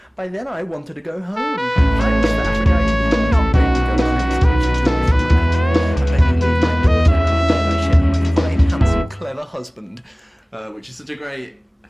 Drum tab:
HH |----------------|x-x-x-xxx-x-x-x-|x-x-x-xxx-xxx-xx|x-x-x-xxx-x-x-x-|
SD |----------------|----o-------o---|----o-------o-o-|----o-------o---|
FT |----------------|----------------|----------------|----------------|
BD |----------------|o-------o-----o-|o-------o-----o-|o-------o-----o-|

HH |x-x-x-xxx-xxx-xx|----------------|
SD |----o-------o---|----------------|
FT |----------------|o---------------|
BD |o-------o-----o-|o---------------|